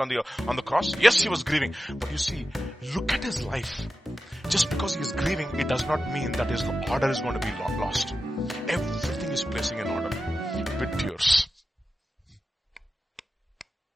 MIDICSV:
0, 0, Header, 1, 8, 480
1, 0, Start_track
1, 0, Tempo, 540541
1, 344, Time_signature, 4, 2, 24, 8
1, 9846, End_track
2, 0, Start_track
2, 0, Title_t, "Analog synth lead"
2, 0, Program_c, 0, 81
2, 3950, Note_on_c, 0, 74, 80
2, 4193, Note_on_c, 0, 73, 94
2, 4207, Note_off_c, 0, 74, 0
2, 4677, Note_on_c, 0, 74, 97
2, 4690, Note_off_c, 0, 73, 0
2, 4910, Note_off_c, 0, 74, 0
2, 4919, Note_on_c, 0, 76, 91
2, 5135, Note_off_c, 0, 76, 0
2, 5155, Note_on_c, 0, 78, 101
2, 5596, Note_off_c, 0, 78, 0
2, 5633, Note_on_c, 0, 76, 96
2, 6114, Note_on_c, 0, 74, 110
2, 6127, Note_off_c, 0, 76, 0
2, 6353, Note_on_c, 0, 78, 101
2, 6367, Note_off_c, 0, 74, 0
2, 6588, Note_off_c, 0, 78, 0
2, 6595, Note_on_c, 0, 81, 100
2, 7092, Note_off_c, 0, 81, 0
2, 7092, Note_on_c, 0, 79, 100
2, 7274, Note_off_c, 0, 79, 0
2, 7789, Note_on_c, 0, 74, 81
2, 8010, Note_off_c, 0, 74, 0
2, 8027, Note_on_c, 0, 73, 91
2, 8510, Note_on_c, 0, 74, 91
2, 8523, Note_off_c, 0, 73, 0
2, 8746, Note_off_c, 0, 74, 0
2, 8751, Note_on_c, 0, 76, 98
2, 8970, Note_off_c, 0, 76, 0
2, 8993, Note_on_c, 0, 78, 101
2, 9435, Note_off_c, 0, 78, 0
2, 9474, Note_on_c, 0, 76, 91
2, 9846, Note_off_c, 0, 76, 0
2, 9846, End_track
3, 0, Start_track
3, 0, Title_t, "Tine electric piano"
3, 0, Program_c, 1, 4
3, 340, Note_on_c, 1, 54, 75
3, 343, Note_on_c, 1, 62, 70
3, 345, Note_on_c, 1, 64, 70
3, 349, Note_on_c, 1, 73, 85
3, 461, Note_off_c, 1, 54, 0
3, 463, Note_off_c, 1, 62, 0
3, 463, Note_off_c, 1, 64, 0
3, 465, Note_off_c, 1, 73, 0
3, 582, Note_on_c, 1, 64, 81
3, 589, Note_on_c, 1, 73, 93
3, 642, Note_off_c, 1, 64, 0
3, 646, Note_off_c, 1, 73, 0
3, 716, Note_on_c, 1, 54, 72
3, 719, Note_on_c, 1, 62, 72
3, 721, Note_on_c, 1, 64, 73
3, 722, Note_on_c, 1, 73, 84
3, 1136, Note_off_c, 1, 54, 0
3, 1138, Note_off_c, 1, 62, 0
3, 1139, Note_off_c, 1, 64, 0
3, 1140, Note_off_c, 1, 73, 0
3, 2262, Note_on_c, 1, 57, 75
3, 2262, Note_on_c, 1, 62, 67
3, 2264, Note_on_c, 1, 66, 70
3, 2267, Note_on_c, 1, 71, 85
3, 2382, Note_off_c, 1, 57, 0
3, 2382, Note_off_c, 1, 62, 0
3, 2383, Note_off_c, 1, 66, 0
3, 2384, Note_off_c, 1, 71, 0
3, 2500, Note_on_c, 1, 66, 83
3, 2507, Note_on_c, 1, 71, 93
3, 2561, Note_off_c, 1, 66, 0
3, 2565, Note_off_c, 1, 71, 0
3, 2634, Note_on_c, 1, 57, 81
3, 2638, Note_on_c, 1, 62, 68
3, 2641, Note_on_c, 1, 66, 74
3, 2643, Note_on_c, 1, 71, 83
3, 3056, Note_off_c, 1, 57, 0
3, 3057, Note_off_c, 1, 62, 0
3, 3059, Note_off_c, 1, 66, 0
3, 3060, Note_off_c, 1, 71, 0
3, 4181, Note_on_c, 1, 57, 75
3, 4184, Note_on_c, 1, 62, 62
3, 4184, Note_on_c, 1, 64, 68
3, 4186, Note_on_c, 1, 66, 66
3, 4189, Note_on_c, 1, 73, 83
3, 4511, Note_off_c, 1, 57, 0
3, 4513, Note_off_c, 1, 62, 0
3, 4513, Note_off_c, 1, 64, 0
3, 4514, Note_off_c, 1, 66, 0
3, 4515, Note_off_c, 1, 73, 0
3, 4898, Note_on_c, 1, 62, 69
3, 4899, Note_on_c, 1, 57, 75
3, 4901, Note_on_c, 1, 64, 73
3, 4903, Note_on_c, 1, 66, 70
3, 4906, Note_on_c, 1, 73, 87
3, 5170, Note_off_c, 1, 62, 0
3, 5171, Note_off_c, 1, 57, 0
3, 5172, Note_off_c, 1, 64, 0
3, 5173, Note_off_c, 1, 66, 0
3, 5174, Note_off_c, 1, 73, 0
3, 5513, Note_on_c, 1, 57, 69
3, 5515, Note_on_c, 1, 62, 64
3, 5516, Note_on_c, 1, 64, 70
3, 5517, Note_on_c, 1, 66, 70
3, 5519, Note_on_c, 1, 73, 77
3, 5778, Note_off_c, 1, 57, 0
3, 5780, Note_off_c, 1, 62, 0
3, 5780, Note_off_c, 1, 64, 0
3, 5780, Note_off_c, 1, 66, 0
3, 5781, Note_off_c, 1, 73, 0
3, 6099, Note_on_c, 1, 57, 71
3, 6100, Note_on_c, 1, 59, 67
3, 6103, Note_on_c, 1, 62, 68
3, 6104, Note_on_c, 1, 66, 69
3, 6105, Note_on_c, 1, 71, 80
3, 6430, Note_off_c, 1, 57, 0
3, 6431, Note_off_c, 1, 59, 0
3, 6432, Note_off_c, 1, 62, 0
3, 6433, Note_off_c, 1, 66, 0
3, 6433, Note_off_c, 1, 71, 0
3, 6818, Note_on_c, 1, 57, 77
3, 6820, Note_on_c, 1, 59, 76
3, 6822, Note_on_c, 1, 62, 70
3, 6823, Note_on_c, 1, 66, 70
3, 6826, Note_on_c, 1, 71, 81
3, 7090, Note_off_c, 1, 57, 0
3, 7091, Note_off_c, 1, 59, 0
3, 7092, Note_off_c, 1, 62, 0
3, 7093, Note_off_c, 1, 66, 0
3, 7094, Note_off_c, 1, 71, 0
3, 7433, Note_on_c, 1, 57, 87
3, 7435, Note_on_c, 1, 59, 80
3, 7438, Note_on_c, 1, 62, 80
3, 7439, Note_on_c, 1, 66, 82
3, 7440, Note_on_c, 1, 71, 96
3, 7699, Note_off_c, 1, 57, 0
3, 7700, Note_off_c, 1, 59, 0
3, 7701, Note_off_c, 1, 62, 0
3, 7701, Note_off_c, 1, 66, 0
3, 7702, Note_off_c, 1, 71, 0
3, 8018, Note_on_c, 1, 57, 79
3, 8019, Note_on_c, 1, 62, 71
3, 8021, Note_on_c, 1, 64, 65
3, 8024, Note_on_c, 1, 66, 69
3, 8025, Note_on_c, 1, 73, 77
3, 8350, Note_off_c, 1, 57, 0
3, 8350, Note_off_c, 1, 62, 0
3, 8352, Note_off_c, 1, 64, 0
3, 8353, Note_off_c, 1, 66, 0
3, 8353, Note_off_c, 1, 73, 0
3, 8743, Note_on_c, 1, 57, 73
3, 8744, Note_on_c, 1, 62, 71
3, 8744, Note_on_c, 1, 64, 74
3, 8746, Note_on_c, 1, 66, 75
3, 8750, Note_on_c, 1, 73, 85
3, 9013, Note_off_c, 1, 57, 0
3, 9013, Note_off_c, 1, 62, 0
3, 9013, Note_off_c, 1, 64, 0
3, 9014, Note_off_c, 1, 66, 0
3, 9016, Note_off_c, 1, 73, 0
3, 9355, Note_on_c, 1, 57, 74
3, 9359, Note_on_c, 1, 62, 64
3, 9359, Note_on_c, 1, 64, 68
3, 9360, Note_on_c, 1, 66, 69
3, 9363, Note_on_c, 1, 73, 86
3, 9619, Note_off_c, 1, 57, 0
3, 9621, Note_off_c, 1, 62, 0
3, 9621, Note_off_c, 1, 64, 0
3, 9622, Note_off_c, 1, 66, 0
3, 9624, Note_off_c, 1, 73, 0
3, 9846, End_track
4, 0, Start_track
4, 0, Title_t, "Clean electric guitar"
4, 0, Program_c, 2, 27
4, 4175, Note_on_c, 2, 54, 86
4, 4184, Note_on_c, 2, 61, 97
4, 4192, Note_on_c, 2, 64, 92
4, 4299, Note_off_c, 2, 64, 0
4, 4312, Note_off_c, 2, 61, 0
4, 4363, Note_off_c, 2, 54, 0
4, 4416, Note_on_c, 2, 54, 67
4, 4424, Note_on_c, 2, 61, 77
4, 4433, Note_on_c, 2, 64, 80
4, 4540, Note_off_c, 2, 64, 0
4, 4549, Note_off_c, 2, 61, 0
4, 4550, Note_on_c, 2, 64, 65
4, 4557, Note_off_c, 2, 54, 0
4, 4559, Note_on_c, 2, 61, 60
4, 4568, Note_on_c, 2, 54, 53
4, 4644, Note_off_c, 2, 54, 0
4, 4651, Note_off_c, 2, 61, 0
4, 4656, Note_off_c, 2, 64, 0
4, 5372, Note_on_c, 2, 54, 81
4, 5382, Note_on_c, 2, 61, 89
4, 5389, Note_on_c, 2, 64, 95
4, 5498, Note_off_c, 2, 64, 0
4, 5512, Note_off_c, 2, 61, 0
4, 5561, Note_off_c, 2, 54, 0
4, 5745, Note_on_c, 2, 64, 73
4, 5756, Note_on_c, 2, 61, 62
4, 5761, Note_on_c, 2, 54, 57
4, 5843, Note_off_c, 2, 54, 0
4, 5851, Note_off_c, 2, 61, 0
4, 5854, Note_on_c, 2, 54, 81
4, 5860, Note_off_c, 2, 64, 0
4, 5862, Note_on_c, 2, 61, 86
4, 5870, Note_on_c, 2, 64, 102
4, 5978, Note_off_c, 2, 64, 0
4, 5989, Note_off_c, 2, 61, 0
4, 6042, Note_off_c, 2, 54, 0
4, 6093, Note_on_c, 2, 57, 78
4, 6103, Note_on_c, 2, 62, 88
4, 6110, Note_on_c, 2, 66, 80
4, 6218, Note_off_c, 2, 66, 0
4, 6230, Note_off_c, 2, 62, 0
4, 6282, Note_off_c, 2, 57, 0
4, 6334, Note_on_c, 2, 57, 64
4, 6345, Note_on_c, 2, 62, 66
4, 6351, Note_on_c, 2, 66, 80
4, 6456, Note_off_c, 2, 66, 0
4, 6467, Note_off_c, 2, 62, 0
4, 6467, Note_on_c, 2, 66, 60
4, 6475, Note_off_c, 2, 57, 0
4, 6477, Note_on_c, 2, 62, 61
4, 6485, Note_on_c, 2, 57, 56
4, 6563, Note_off_c, 2, 57, 0
4, 6571, Note_off_c, 2, 62, 0
4, 6576, Note_off_c, 2, 66, 0
4, 7291, Note_on_c, 2, 57, 94
4, 7302, Note_on_c, 2, 62, 96
4, 7308, Note_on_c, 2, 66, 88
4, 7420, Note_off_c, 2, 66, 0
4, 7433, Note_off_c, 2, 62, 0
4, 7481, Note_off_c, 2, 57, 0
4, 7666, Note_on_c, 2, 66, 72
4, 7676, Note_on_c, 2, 62, 69
4, 7685, Note_on_c, 2, 57, 60
4, 7762, Note_off_c, 2, 57, 0
4, 7773, Note_off_c, 2, 62, 0
4, 7773, Note_on_c, 2, 57, 83
4, 7779, Note_off_c, 2, 66, 0
4, 7783, Note_on_c, 2, 62, 92
4, 7790, Note_on_c, 2, 66, 96
4, 7899, Note_off_c, 2, 66, 0
4, 7912, Note_off_c, 2, 62, 0
4, 7962, Note_off_c, 2, 57, 0
4, 8014, Note_on_c, 2, 54, 91
4, 8025, Note_on_c, 2, 61, 92
4, 8032, Note_on_c, 2, 64, 105
4, 8138, Note_off_c, 2, 64, 0
4, 8150, Note_off_c, 2, 61, 0
4, 8203, Note_off_c, 2, 54, 0
4, 8253, Note_on_c, 2, 54, 72
4, 8264, Note_on_c, 2, 61, 81
4, 8270, Note_on_c, 2, 64, 86
4, 8379, Note_off_c, 2, 64, 0
4, 8388, Note_off_c, 2, 61, 0
4, 8390, Note_on_c, 2, 64, 60
4, 8395, Note_off_c, 2, 54, 0
4, 8398, Note_on_c, 2, 61, 56
4, 8406, Note_on_c, 2, 54, 59
4, 8486, Note_off_c, 2, 54, 0
4, 8494, Note_off_c, 2, 61, 0
4, 8499, Note_off_c, 2, 64, 0
4, 9214, Note_on_c, 2, 54, 85
4, 9224, Note_on_c, 2, 61, 79
4, 9232, Note_on_c, 2, 64, 94
4, 9341, Note_off_c, 2, 64, 0
4, 9352, Note_off_c, 2, 61, 0
4, 9402, Note_off_c, 2, 54, 0
4, 9591, Note_on_c, 2, 64, 64
4, 9600, Note_on_c, 2, 61, 54
4, 9608, Note_on_c, 2, 54, 48
4, 9683, Note_off_c, 2, 54, 0
4, 9691, Note_off_c, 2, 61, 0
4, 9693, Note_on_c, 2, 54, 85
4, 9701, Note_off_c, 2, 64, 0
4, 9702, Note_on_c, 2, 61, 93
4, 9712, Note_on_c, 2, 64, 107
4, 9819, Note_off_c, 2, 64, 0
4, 9832, Note_off_c, 2, 61, 0
4, 9846, Note_off_c, 2, 54, 0
4, 9846, End_track
5, 0, Start_track
5, 0, Title_t, "Analog synth pad"
5, 0, Program_c, 3, 89
5, 4174, Note_on_c, 3, 50, 79
5, 4175, Note_on_c, 3, 73, 67
5, 4176, Note_on_c, 3, 54, 68
5, 4176, Note_on_c, 3, 64, 84
5, 6080, Note_off_c, 3, 54, 0
5, 6080, Note_off_c, 3, 73, 0
5, 6081, Note_off_c, 3, 64, 0
5, 6101, Note_on_c, 3, 59, 71
5, 6103, Note_on_c, 3, 66, 83
5, 6104, Note_on_c, 3, 57, 73
5, 7983, Note_off_c, 3, 50, 0
5, 8003, Note_off_c, 3, 59, 0
5, 8004, Note_off_c, 3, 66, 0
5, 8005, Note_off_c, 3, 57, 0
5, 8022, Note_on_c, 3, 54, 72
5, 8022, Note_on_c, 3, 73, 73
5, 8023, Note_on_c, 3, 52, 78
5, 8024, Note_on_c, 3, 64, 85
5, 9846, Note_off_c, 3, 52, 0
5, 9846, Note_off_c, 3, 54, 0
5, 9846, Note_off_c, 3, 64, 0
5, 9846, Note_off_c, 3, 73, 0
5, 9846, End_track
6, 0, Start_track
6, 0, Title_t, "Analog synth bass"
6, 0, Program_c, 4, 38
6, 344, Note_on_c, 4, 38, 99
6, 448, Note_off_c, 4, 38, 0
6, 717, Note_on_c, 4, 37, 77
6, 903, Note_off_c, 4, 37, 0
6, 1061, Note_on_c, 4, 40, 77
6, 1247, Note_off_c, 4, 40, 0
6, 1437, Note_on_c, 4, 40, 82
6, 1519, Note_off_c, 4, 40, 0
6, 1678, Note_on_c, 4, 37, 83
6, 1759, Note_off_c, 4, 37, 0
6, 1785, Note_on_c, 4, 37, 93
6, 1970, Note_off_c, 4, 37, 0
6, 2025, Note_on_c, 4, 30, 90
6, 2210, Note_off_c, 4, 30, 0
6, 2265, Note_on_c, 4, 35, 107
6, 2368, Note_off_c, 4, 35, 0
6, 2638, Note_on_c, 4, 33, 88
6, 2824, Note_off_c, 4, 33, 0
6, 2985, Note_on_c, 4, 30, 88
6, 3170, Note_off_c, 4, 30, 0
6, 3362, Note_on_c, 4, 33, 88
6, 3442, Note_off_c, 4, 33, 0
6, 3605, Note_on_c, 4, 35, 89
6, 3684, Note_off_c, 4, 35, 0
6, 3948, Note_on_c, 4, 33, 86
6, 4132, Note_off_c, 4, 33, 0
6, 4185, Note_on_c, 4, 38, 105
6, 4288, Note_off_c, 4, 38, 0
6, 4563, Note_on_c, 4, 37, 86
6, 4746, Note_off_c, 4, 37, 0
6, 4904, Note_on_c, 4, 40, 84
6, 5090, Note_off_c, 4, 40, 0
6, 5279, Note_on_c, 4, 40, 96
6, 5360, Note_off_c, 4, 40, 0
6, 5520, Note_on_c, 4, 37, 86
6, 5601, Note_off_c, 4, 37, 0
6, 5626, Note_on_c, 4, 37, 99
6, 5811, Note_off_c, 4, 37, 0
6, 5864, Note_on_c, 4, 30, 96
6, 6049, Note_off_c, 4, 30, 0
6, 6101, Note_on_c, 4, 35, 115
6, 6206, Note_off_c, 4, 35, 0
6, 6479, Note_on_c, 4, 33, 95
6, 6664, Note_off_c, 4, 33, 0
6, 6821, Note_on_c, 4, 30, 88
6, 7007, Note_off_c, 4, 30, 0
6, 7198, Note_on_c, 4, 33, 92
6, 7280, Note_off_c, 4, 33, 0
6, 7439, Note_on_c, 4, 35, 92
6, 7520, Note_off_c, 4, 35, 0
6, 7785, Note_on_c, 4, 33, 92
6, 7970, Note_off_c, 4, 33, 0
6, 8023, Note_on_c, 4, 38, 106
6, 8127, Note_off_c, 4, 38, 0
6, 8401, Note_on_c, 4, 37, 85
6, 8585, Note_off_c, 4, 37, 0
6, 8746, Note_on_c, 4, 40, 90
6, 8931, Note_off_c, 4, 40, 0
6, 9121, Note_on_c, 4, 40, 87
6, 9201, Note_off_c, 4, 40, 0
6, 9362, Note_on_c, 4, 37, 84
6, 9442, Note_off_c, 4, 37, 0
6, 9467, Note_on_c, 4, 37, 93
6, 9651, Note_off_c, 4, 37, 0
6, 9704, Note_on_c, 4, 30, 98
6, 9846, Note_off_c, 4, 30, 0
6, 9846, End_track
7, 0, Start_track
7, 0, Title_t, "Cajon"
7, 343, Note_on_c, 9, 36, 109
7, 431, Note_off_c, 9, 36, 0
7, 583, Note_on_c, 9, 38, 36
7, 672, Note_off_c, 9, 38, 0
7, 829, Note_on_c, 9, 38, 112
7, 837, Note_off_c, 9, 38, 0
7, 837, Note_on_c, 9, 38, 85
7, 925, Note_off_c, 9, 38, 0
7, 1059, Note_on_c, 9, 38, 37
7, 1148, Note_off_c, 9, 38, 0
7, 1304, Note_on_c, 9, 36, 113
7, 1393, Note_off_c, 9, 36, 0
7, 1545, Note_on_c, 9, 38, 43
7, 1634, Note_off_c, 9, 38, 0
7, 1791, Note_on_c, 9, 38, 113
7, 1799, Note_off_c, 9, 38, 0
7, 1799, Note_on_c, 9, 38, 85
7, 1888, Note_off_c, 9, 38, 0
7, 2025, Note_on_c, 9, 36, 77
7, 2114, Note_off_c, 9, 36, 0
7, 2264, Note_on_c, 9, 36, 115
7, 2353, Note_off_c, 9, 36, 0
7, 2507, Note_on_c, 9, 38, 36
7, 2596, Note_off_c, 9, 38, 0
7, 2756, Note_on_c, 9, 38, 109
7, 2763, Note_off_c, 9, 38, 0
7, 2763, Note_on_c, 9, 38, 93
7, 2852, Note_off_c, 9, 38, 0
7, 2984, Note_on_c, 9, 36, 89
7, 3073, Note_off_c, 9, 36, 0
7, 3226, Note_on_c, 9, 36, 106
7, 3229, Note_on_c, 9, 38, 53
7, 3315, Note_off_c, 9, 36, 0
7, 3317, Note_off_c, 9, 38, 0
7, 3363, Note_on_c, 9, 38, 47
7, 3452, Note_off_c, 9, 38, 0
7, 3464, Note_on_c, 9, 38, 64
7, 3553, Note_off_c, 9, 38, 0
7, 3602, Note_on_c, 9, 38, 59
7, 3691, Note_off_c, 9, 38, 0
7, 3708, Note_on_c, 9, 38, 78
7, 3797, Note_off_c, 9, 38, 0
7, 3838, Note_on_c, 9, 36, 68
7, 3927, Note_off_c, 9, 36, 0
7, 3946, Note_on_c, 9, 36, 94
7, 4035, Note_off_c, 9, 36, 0
7, 4080, Note_on_c, 9, 36, 80
7, 4169, Note_off_c, 9, 36, 0
7, 4184, Note_on_c, 9, 36, 120
7, 4273, Note_off_c, 9, 36, 0
7, 4424, Note_on_c, 9, 38, 38
7, 4513, Note_off_c, 9, 38, 0
7, 4671, Note_on_c, 9, 38, 126
7, 4679, Note_off_c, 9, 38, 0
7, 4679, Note_on_c, 9, 38, 95
7, 4767, Note_off_c, 9, 38, 0
7, 4898, Note_on_c, 9, 38, 41
7, 4987, Note_off_c, 9, 38, 0
7, 5144, Note_on_c, 9, 36, 119
7, 5232, Note_off_c, 9, 36, 0
7, 5383, Note_on_c, 9, 38, 44
7, 5472, Note_off_c, 9, 38, 0
7, 5626, Note_on_c, 9, 38, 112
7, 5634, Note_off_c, 9, 38, 0
7, 5634, Note_on_c, 9, 38, 94
7, 5723, Note_off_c, 9, 38, 0
7, 5862, Note_on_c, 9, 36, 85
7, 5950, Note_off_c, 9, 36, 0
7, 6100, Note_on_c, 9, 36, 120
7, 6189, Note_off_c, 9, 36, 0
7, 6341, Note_on_c, 9, 38, 39
7, 6430, Note_off_c, 9, 38, 0
7, 6590, Note_on_c, 9, 38, 125
7, 6598, Note_off_c, 9, 38, 0
7, 6598, Note_on_c, 9, 38, 101
7, 6687, Note_off_c, 9, 38, 0
7, 6820, Note_on_c, 9, 36, 88
7, 6909, Note_off_c, 9, 36, 0
7, 7062, Note_on_c, 9, 36, 123
7, 7151, Note_off_c, 9, 36, 0
7, 7301, Note_on_c, 9, 38, 46
7, 7389, Note_off_c, 9, 38, 0
7, 7548, Note_on_c, 9, 38, 127
7, 7556, Note_off_c, 9, 38, 0
7, 7556, Note_on_c, 9, 38, 95
7, 7644, Note_off_c, 9, 38, 0
7, 7783, Note_on_c, 9, 36, 81
7, 7871, Note_off_c, 9, 36, 0
7, 8022, Note_on_c, 9, 36, 126
7, 8111, Note_off_c, 9, 36, 0
7, 8265, Note_on_c, 9, 38, 39
7, 8354, Note_off_c, 9, 38, 0
7, 8509, Note_on_c, 9, 38, 124
7, 8516, Note_off_c, 9, 38, 0
7, 8516, Note_on_c, 9, 38, 101
7, 8605, Note_off_c, 9, 38, 0
7, 8737, Note_on_c, 9, 38, 40
7, 8826, Note_off_c, 9, 38, 0
7, 8983, Note_on_c, 9, 36, 119
7, 9072, Note_off_c, 9, 36, 0
7, 9222, Note_on_c, 9, 38, 46
7, 9310, Note_off_c, 9, 38, 0
7, 9469, Note_on_c, 9, 38, 115
7, 9477, Note_off_c, 9, 38, 0
7, 9477, Note_on_c, 9, 38, 95
7, 9565, Note_off_c, 9, 38, 0
7, 9702, Note_on_c, 9, 36, 87
7, 9791, Note_off_c, 9, 36, 0
7, 9846, End_track
8, 0, Start_track
8, 0, Title_t, "Muted clean electric guitar strokes"
8, 4310, Note_on_c, 9, 29, 53
8, 4399, Note_off_c, 9, 29, 0
8, 4655, Note_on_c, 9, 29, 38
8, 4744, Note_off_c, 9, 29, 0
8, 4787, Note_on_c, 9, 29, 47
8, 4876, Note_off_c, 9, 29, 0
8, 5029, Note_on_c, 9, 29, 48
8, 5118, Note_off_c, 9, 29, 0
8, 5131, Note_on_c, 9, 29, 44
8, 5220, Note_off_c, 9, 29, 0
8, 5267, Note_on_c, 9, 29, 43
8, 5356, Note_off_c, 9, 29, 0
8, 5509, Note_on_c, 9, 29, 55
8, 5598, Note_off_c, 9, 29, 0
8, 5611, Note_on_c, 9, 29, 39
8, 5700, Note_off_c, 9, 29, 0
8, 5988, Note_on_c, 9, 29, 39
8, 6077, Note_off_c, 9, 29, 0
8, 6228, Note_on_c, 9, 29, 50
8, 6317, Note_off_c, 9, 29, 0
8, 6574, Note_on_c, 9, 29, 44
8, 6663, Note_off_c, 9, 29, 0
8, 6709, Note_on_c, 9, 29, 54
8, 6798, Note_off_c, 9, 29, 0
8, 6949, Note_on_c, 9, 29, 45
8, 7038, Note_off_c, 9, 29, 0
8, 7054, Note_on_c, 9, 29, 37
8, 7143, Note_off_c, 9, 29, 0
8, 7187, Note_on_c, 9, 29, 42
8, 7276, Note_off_c, 9, 29, 0
8, 7431, Note_on_c, 9, 29, 49
8, 7520, Note_off_c, 9, 29, 0
8, 7536, Note_on_c, 9, 29, 41
8, 7625, Note_off_c, 9, 29, 0
8, 7910, Note_on_c, 9, 29, 45
8, 7999, Note_off_c, 9, 29, 0
8, 8149, Note_on_c, 9, 29, 49
8, 8238, Note_off_c, 9, 29, 0
8, 8496, Note_on_c, 9, 29, 44
8, 8585, Note_off_c, 9, 29, 0
8, 8631, Note_on_c, 9, 29, 64
8, 8720, Note_off_c, 9, 29, 0
8, 8875, Note_on_c, 9, 29, 44
8, 8964, Note_off_c, 9, 29, 0
8, 8977, Note_on_c, 9, 29, 35
8, 9066, Note_off_c, 9, 29, 0
8, 9110, Note_on_c, 9, 29, 49
8, 9199, Note_off_c, 9, 29, 0
8, 9352, Note_on_c, 9, 29, 51
8, 9440, Note_off_c, 9, 29, 0
8, 9846, End_track
0, 0, End_of_file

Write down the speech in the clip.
on the, on the cross? Yes, he was grieving. But you see, look at his life. Just because he is grieving, it does not mean that his order is going to be lost. Everything is placing in order with tears.